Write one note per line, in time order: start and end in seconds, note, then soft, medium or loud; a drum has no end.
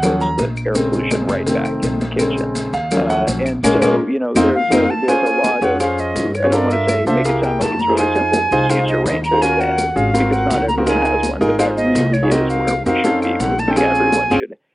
0.00 0.35 D#2 medium
0.00 0.27 F3 medium
0.00 0.27 F#3 medium
0.00 0.27 C#4 medium
0.00 0.19 F#5 medium
0.00 cowbell loud
0.00 high conga soft
0.00 low conga medium
0.00 claves medium
0.00 maracas medium
0.20 0.39 A#5 loud
0.20 high conga soft
0.20 maracas soft
0.38 1.23 A#1 loud
0.38 cowbell medium
0.38 high conga medium
0.38 maracas medium
0.57 claves medium
0.57 maracas soft
0.75 1.43 C#3 medium
0.75 1.44 G#3 medium
0.75 1.44 C4 medium
0.75 cowbell loud
0.75 high conga soft
0.75 maracas medium
0.93 high conga soft
0.93 maracas soft
1.11 cowbell medium
1.11 high conga loud
1.11 claves medium
1.11 maracas medium
1.29 1.79 F1 medium
1.29 cowbell medium
1.29 high conga medium
1.29 maracas soft
1.46 1.98 D#3 medium
1.46 1.99 A3 medium
1.46 1.99 C4 medium
1.46 cowbell loud
1.46 high conga soft
1.46 maracas medium
1.65 high conga soft
1.65 claves medium
1.65 maracas soft
1.83 2.67 A#1 loud
1.83 cowbell medium
1.83 high conga medium
1.83 maracas medium
2.01 cowbell medium
2.01 high conga medium
2.01 maracas soft
2.19 2.70 C#3 medium
2.19 2.71 G#3 medium
2.19 2.71 C4 medium
2.19 cowbell loud
2.19 claves medium
2.19 maracas medium
2.37 high conga soft
2.37 maracas soft
2.55 cowbell medium
2.55 high conga medium
2.55 maracas medium
2.73 3.23 D#2 loud
2.73 3.07 F5 medium
2.73 cowbell medium
2.73 high conga soft
2.73 maracas soft
2.91 3.43 F3 medium
2.91 3.43 F#3 medium
2.91 3.43 C#4 medium
2.91 cowbell loud
2.91 high conga soft
2.91 low conga medium
2.91 claves medium
2.91 maracas medium
3.10 3.21 F#5 medium
3.10 maracas soft
3.27 3.61 A#1 loud
3.27 cowbell medium
3.27 high conga medium
3.27 maracas medium
3.46 claves medium
3.46 maracas soft
3.63 3.77 A#1 medium
3.63 3.75 G#3 loud
3.63 3.75 A#3 loud
3.63 3.75 C#4 loud
3.63 cowbell medium
3.63 high conga loud
3.63 claves loud
3.63 maracas loud
3.81 3.95 A#1 loud
3.81 3.93 G#3 medium
3.81 3.93 A#3 loud
3.81 3.93 C#4 medium
3.81 cowbell loud
3.81 high conga loud
3.81 claves loud
3.81 maracas loud
4.35 4.49 F2 medium
4.35 4.47 C4 medium
4.35 4.48 D#4 loud
4.35 4.48 F4 medium
4.35 cowbell loud
4.35 high conga loud
4.35 claves medium
4.35 maracas loud
4.55 4.92 F5 medium
4.71 4.85 F2 loud
4.71 4.83 C4 medium
4.71 4.83 D#4 loud
4.71 4.83 F4 loud
4.71 cowbell loud
4.71 high conga loud
4.71 claves medium
4.71 maracas loud
4.90 5.10 A5 loud
5.08 5.46 C#4 medium
5.08 5.46 F4 medium
5.08 5.46 G#4 medium
5.08 5.46 C5 medium
5.08 5.65 G#5 medium
5.08 high bongo medium
5.08 high conga soft
5.08 claves medium
5.08 maracas medium
5.26 high conga soft
5.26 maracas soft
5.44 high bongo medium
5.44 high conga medium
5.44 maracas medium
5.61 6.12 F2 medium
5.61 5.75 C#4 medium
5.61 5.75 F4 medium
5.61 5.75 G#4 medium
5.61 5.75 C#5 medium
5.61 5.81 F#5 medium
5.61 maracas soft
5.80 6.24 C#4 medium
5.80 6.24 F4 medium
5.80 6.24 G#4 medium
5.80 6.25 C5 medium
5.80 6.01 F5 medium
5.80 high bongo medium
5.80 high conga soft
5.80 claves medium
5.80 maracas medium
5.98 6.34 D#5 medium
5.98 high conga soft
5.98 maracas soft
6.16 7.01 G2 medium
6.16 high bongo medium
6.16 low bongo medium
6.16 high conga soft
6.16 maracas medium
6.35 6.52 C#5 medium
6.35 high conga soft
6.35 claves medium
6.35 maracas soft
6.44 6.50 C#4 medium
6.44 6.50 F4 medium
6.44 6.50 G#4 medium
6.44 6.50 C#5 medium
6.52 6.91 D4 medium
6.52 6.91 F4 medium
6.52 6.91 A4 medium
6.52 6.91 A#4 medium
6.52 6.73 D5 loud
6.52 high bongo medium
6.52 high conga soft
6.52 maracas medium
6.70 7.07 E5 medium
6.70 high bongo soft
6.70 high conga soft
6.70 maracas soft
6.88 high bongo medium
6.88 high conga medium
6.88 claves medium
6.88 maracas medium
7.06 7.57 C2 medium
7.06 7.19 D4 medium
7.06 7.19 F4 medium
7.06 7.19 A4 medium
7.06 7.20 C5 medium
7.06 7.27 E5 medium
7.06 high conga soft
7.06 maracas soft
7.25 7.69 E4 medium
7.25 7.69 G4 medium
7.25 7.70 G#4 medium
7.25 7.69 A#4 medium
7.25 7.43 F5 medium
7.25 high bongo medium
7.25 high conga soft
7.25 maracas medium
7.43 7.63 G5 medium
7.43 high bongo soft
7.43 high conga soft
7.43 claves medium
7.43 maracas soft
7.61 8.45 F2 medium
7.61 7.82 A5 medium
7.61 high bongo medium
7.61 low bongo medium
7.61 high conga medium
7.61 maracas medium
7.79 7.97 A#5 loud
7.79 high bongo soft
7.79 high conga medium
7.79 maracas soft
7.89 7.95 E4 medium
7.89 7.95 G4 medium
7.89 7.95 G#4 medium
7.89 7.95 C5 medium
7.97 8.36 D#4 medium
7.97 8.36 F4 medium
7.97 8.36 G#4 medium
7.97 8.36 C5 medium
7.97 8.72 G#5 loud
7.97 high bongo medium
7.97 claves medium
7.97 maracas medium
8.15 high conga soft
8.15 maracas soft
8.33 high bongo medium
8.33 high conga medium
8.33 maracas medium
8.51 9.02 C2 medium
8.51 8.65 D#4 medium
8.51 8.65 F4 medium
8.51 8.65 G#4 medium
8.51 8.65 C5 loud
8.51 maracas soft
8.70 9.14 D#4 medium
8.70 9.14 F4 medium
8.70 9.14 G#4 medium
8.70 9.14 C5 medium
8.70 8.87 F5 medium
8.70 high bongo medium
8.70 high conga soft
8.70 claves medium
8.70 maracas medium
8.88 9.05 D#5 medium
8.88 high conga soft
8.88 maracas soft
9.05 9.90 D#2 medium
9.05 9.22 D#5 medium
9.05 high bongo medium
9.05 low bongo medium
9.05 high conga soft
9.05 maracas medium
9.24 9.43 A#5 loud
9.24 high conga soft
9.24 claves medium
9.24 maracas soft
9.33 9.39 D#4 medium
9.33 9.39 F4 medium
9.33 9.39 G#4 medium
9.33 9.39 C5 medium
9.41 9.80 C#4 medium
9.41 9.80 F4 medium
9.41 9.80 F#4 medium
9.41 9.80 A#4 medium
9.41 9.62 G#5 loud
9.41 high bongo medium
9.41 high conga soft
9.41 maracas medium
9.60 9.98 F#5 medium
9.60 high bongo soft
9.60 high conga soft
9.60 maracas soft
9.78 high bongo medium
9.78 high conga medium
9.78 claves medium
9.78 maracas medium
9.96 10.47 G#1 medium
9.96 10.09 C#4 medium
9.96 10.09 F4 medium
9.96 10.09 F#4 medium
9.96 10.09 G#4 medium
9.96 10.34 F5 medium
9.96 high conga soft
9.96 maracas soft
10.14 10.59 C4 medium
10.14 10.58 F4 medium
10.14 10.59 F#4 medium
10.14 10.59 A#4 medium
10.14 high bongo medium
10.14 high conga soft
10.14 maracas medium
10.32 10.67 F#5 medium
10.32 high bongo soft
10.32 high conga soft
10.32 claves medium
10.32 maracas soft
10.50 11.35 C#2 medium
10.50 high bongo medium
10.50 low bongo medium
10.50 high conga medium
10.50 maracas medium
10.68 10.74 A#5 medium
10.68 high bongo soft
10.68 high conga medium
10.68 maracas soft
10.78 10.84 C4 medium
10.78 10.84 F4 medium
10.78 10.84 F#4 medium
10.78 10.84 A#4 medium
10.86 11.25 D#4 medium
10.86 11.25 F4 medium
10.86 11.25 G#4 medium
10.86 11.25 A#4 medium
10.86 11.29 G#5 medium
10.86 high bongo medium
10.86 claves medium
10.86 maracas medium
11.05 high conga soft
11.05 maracas soft
11.23 high bongo medium
11.23 high conga medium
11.23 maracas medium
11.40 11.91 G#1 medium
11.40 11.54 D#4 medium
11.40 11.54 F4 medium
11.40 11.54 G#4 medium
11.40 11.54 A#4 loud
11.40 maracas soft
11.59 12.04 D#4 medium
11.59 12.04 F4 medium
11.59 12.04 G#4 medium
11.59 12.04 C5 medium
11.59 11.65 F5 medium
11.59 high bongo medium
11.59 high conga soft
11.59 claves medium
11.59 maracas medium
11.77 12.14 D#5 medium
11.77 high conga soft
11.77 maracas soft
11.95 12.80 C2 medium
11.95 high bongo medium
11.95 low bongo medium
11.95 high conga soft
11.95 maracas medium
12.13 12.33 C#5 medium
12.13 high conga soft
12.13 claves medium
12.13 maracas soft
12.23 12.29 D#4 medium
12.23 12.29 F4 medium
12.23 12.29 G#4 medium
12.23 12.29 C#5 medium
12.31 12.70 C4 medium
12.31 12.70 D#4 medium
12.31 12.70 F#4 medium
12.31 12.70 A#4 medium
12.31 12.48 D#5 medium
12.31 high bongo medium
12.31 high conga soft
12.31 maracas medium
12.49 12.83 F5 medium
12.49 high bongo soft
12.49 high conga soft
12.49 maracas soft
12.68 high bongo medium
12.68 high conga medium
12.68 claves medium
12.68 maracas medium
12.86 13.36 F2 medium
12.86 12.99 C4 medium
12.86 12.99 D#4 medium
12.86 12.99 F#4 medium
12.86 12.99 A#4 medium
12.86 13.20 F5 medium
12.86 high conga soft
12.86 maracas soft
13.04 13.49 C4 medium
13.04 13.49 C#4 medium
13.04 13.49 D#4 medium
13.04 13.49 A4 medium
13.04 high bongo medium
13.04 high conga soft
13.04 maracas medium
13.22 13.42 F5 medium
13.22 high bongo soft
13.22 high conga soft
13.22 claves medium
13.22 maracas soft
13.39 14.25 A#1 medium
13.39 13.61 F#5 medium
13.39 high bongo medium
13.39 low bongo medium
13.39 high conga medium
13.39 maracas medium
13.58 13.72 A5 medium
13.58 high bongo soft
13.58 high conga medium
13.58 maracas soft
13.68 13.74 C4 medium
13.68 13.74 C#4 medium
13.68 13.74 D#4 medium
13.68 13.74 A4 medium
13.68 13.79 G5 medium
13.76 14.15 C4 medium
13.76 14.15 C#4 medium
13.76 14.15 F4 medium
13.76 14.15 G#4 medium
13.76 14.40 G#5 loud
13.76 high bongo medium
13.76 claves medium
13.76 maracas medium
13.95 high conga soft
13.95 maracas soft
14.12 high bongo medium
14.12 high conga medium
14.12 maracas medium
14.30 14.40 G1 medium
14.30 14.40 C4 loud
14.30 14.40 C#4 medium
14.30 14.40 F4 medium
14.30 14.40 G#4 loud
14.30 maracas soft